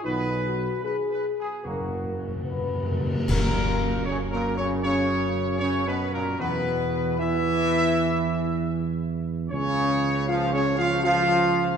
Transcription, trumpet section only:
0, 0, Header, 1, 2, 480
1, 0, Start_track
1, 0, Key_signature, 6, "major"
1, 0, Tempo, 800000
1, 38, Time_signature, 4, 2, 24, 8
1, 2438, Tempo, 782269
1, 4838, Tempo, 765306
1, 7221, End_track
2, 0, Start_track
2, 0, Title_t, "Trumpet section"
2, 0, Program_c, 0, 61
2, 26, Note_on_c, 0, 71, 116
2, 481, Note_off_c, 0, 71, 0
2, 503, Note_on_c, 0, 71, 90
2, 576, Note_off_c, 0, 71, 0
2, 665, Note_on_c, 0, 71, 90
2, 738, Note_off_c, 0, 71, 0
2, 835, Note_on_c, 0, 68, 90
2, 984, Note_off_c, 0, 68, 0
2, 988, Note_on_c, 0, 66, 74
2, 1478, Note_off_c, 0, 66, 0
2, 1971, Note_on_c, 0, 70, 118
2, 2416, Note_off_c, 0, 70, 0
2, 2428, Note_on_c, 0, 73, 105
2, 2502, Note_off_c, 0, 73, 0
2, 2594, Note_on_c, 0, 70, 102
2, 2744, Note_off_c, 0, 70, 0
2, 2747, Note_on_c, 0, 73, 107
2, 2821, Note_off_c, 0, 73, 0
2, 2909, Note_on_c, 0, 73, 114
2, 3363, Note_off_c, 0, 73, 0
2, 3380, Note_on_c, 0, 73, 112
2, 3533, Note_off_c, 0, 73, 0
2, 3542, Note_on_c, 0, 71, 104
2, 3694, Note_off_c, 0, 71, 0
2, 3702, Note_on_c, 0, 70, 103
2, 3854, Note_off_c, 0, 70, 0
2, 3867, Note_on_c, 0, 71, 112
2, 4334, Note_off_c, 0, 71, 0
2, 4358, Note_on_c, 0, 76, 126
2, 5539, Note_off_c, 0, 76, 0
2, 5796, Note_on_c, 0, 73, 127
2, 6254, Note_off_c, 0, 73, 0
2, 6277, Note_on_c, 0, 77, 123
2, 6439, Note_off_c, 0, 77, 0
2, 6442, Note_on_c, 0, 73, 114
2, 6590, Note_off_c, 0, 73, 0
2, 6604, Note_on_c, 0, 77, 125
2, 6751, Note_off_c, 0, 77, 0
2, 6764, Note_on_c, 0, 77, 127
2, 7218, Note_off_c, 0, 77, 0
2, 7221, End_track
0, 0, End_of_file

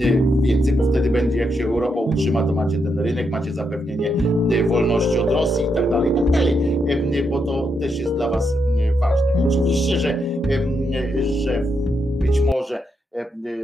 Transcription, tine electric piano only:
0, 0, Header, 1, 2, 480
1, 0, Start_track
1, 0, Tempo, 1038062
1, 15, Time_signature, 4, 2, 24, 8
1, 3855, Tempo, 1060071
1, 5749, End_track
2, 0, Start_track
2, 0, Title_t, "Tine electric piano"
2, 0, Program_c, 0, 4
2, 0, Control_c, 0, 64, 127
2, 15, Note_on_c, 0, 58, 40
2, 16, Note_on_c, 0, 62, 45
2, 21, Control_c, 0, 64, 0
2, 22, Note_on_c, 0, 63, 53
2, 24, Note_on_c, 0, 60, 40
2, 49, Note_on_c, 0, 67, 46
2, 98, Control_c, 0, 64, 127
2, 339, Note_off_c, 0, 67, 0
2, 367, Note_on_c, 0, 70, 57
2, 808, Note_off_c, 0, 70, 0
2, 954, Note_on_c, 0, 51, 39
2, 969, Note_on_c, 0, 57, 31
2, 973, Note_off_c, 0, 58, 0
2, 973, Note_off_c, 0, 62, 0
2, 976, Note_off_c, 0, 63, 0
2, 977, Note_off_c, 0, 60, 0
2, 979, Control_c, 0, 64, 0
2, 987, Note_on_c, 0, 62, 36
2, 1004, Note_on_c, 0, 67, 40
2, 1064, Control_c, 0, 64, 127
2, 1846, Note_on_c, 0, 68, 54
2, 1914, Note_on_c, 0, 53, 45
2, 1919, Note_off_c, 0, 51, 0
2, 1925, Note_off_c, 0, 68, 0
2, 1927, Note_off_c, 0, 57, 0
2, 1933, Note_on_c, 0, 58, 39
2, 1935, Control_c, 0, 64, 0
2, 1936, Note_off_c, 0, 62, 0
2, 1944, Note_off_c, 0, 67, 0
2, 1950, Note_on_c, 0, 62, 41
2, 1965, Note_on_c, 0, 69, 63
2, 2027, Control_c, 0, 64, 127
2, 2081, Note_on_c, 0, 67, 57
2, 2099, Note_off_c, 0, 69, 0
2, 2190, Note_on_c, 0, 69, 60
2, 2236, Note_off_c, 0, 67, 0
2, 2295, Note_off_c, 0, 69, 0
2, 2317, Note_on_c, 0, 72, 63
2, 2401, Note_off_c, 0, 72, 0
2, 2439, Note_on_c, 0, 74, 67
2, 2556, Note_on_c, 0, 70, 56
2, 2578, Note_off_c, 0, 74, 0
2, 2670, Note_on_c, 0, 65, 51
2, 2701, Note_off_c, 0, 65, 0
2, 2715, Note_off_c, 0, 70, 0
2, 2737, Note_on_c, 0, 60, 34
2, 2738, Note_on_c, 0, 65, 30
2, 2748, Note_on_c, 0, 70, 35
2, 2757, Note_off_c, 0, 62, 0
2, 2763, Note_on_c, 0, 62, 40
2, 2839, Note_off_c, 0, 62, 0
2, 2845, Note_on_c, 0, 62, 51
2, 3303, Note_off_c, 0, 62, 0
2, 3720, Note_off_c, 0, 70, 0
2, 3726, Note_on_c, 0, 70, 56
2, 3847, Note_off_c, 0, 53, 0
2, 3856, Note_off_c, 0, 58, 0
2, 3858, Note_off_c, 0, 60, 0
2, 3858, Note_off_c, 0, 65, 0
2, 3860, Control_c, 0, 64, 0
2, 3866, Note_off_c, 0, 70, 0
2, 3886, Note_on_c, 0, 71, 55
2, 3945, Control_c, 0, 64, 127
2, 4168, Note_off_c, 0, 71, 0
2, 4206, Note_on_c, 0, 73, 65
2, 4311, Note_on_c, 0, 53, 45
2, 4327, Note_on_c, 0, 59, 40
2, 4345, Note_on_c, 0, 61, 41
2, 4360, Note_on_c, 0, 68, 51
2, 4444, Note_off_c, 0, 73, 0
2, 5121, Note_off_c, 0, 61, 0
2, 5126, Note_on_c, 0, 61, 34
2, 5128, Note_on_c, 0, 63, 33
2, 5131, Note_off_c, 0, 68, 0
2, 5137, Note_on_c, 0, 68, 38
2, 5637, Note_off_c, 0, 68, 0
2, 5642, Note_on_c, 0, 68, 53
2, 5749, Note_off_c, 0, 53, 0
2, 5749, Note_off_c, 0, 59, 0
2, 5749, Note_off_c, 0, 61, 0
2, 5749, Note_off_c, 0, 63, 0
2, 5749, Note_off_c, 0, 68, 0
2, 5749, End_track
0, 0, End_of_file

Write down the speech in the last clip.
więcej, bo wtedy będzie, jak się Europa utrzyma, to macie ten rynek, macie zapewnienie wolności od Rosji i tak dalej, i tak dalej, bo to też jest dla was ważne. I oczywiście, że, że być może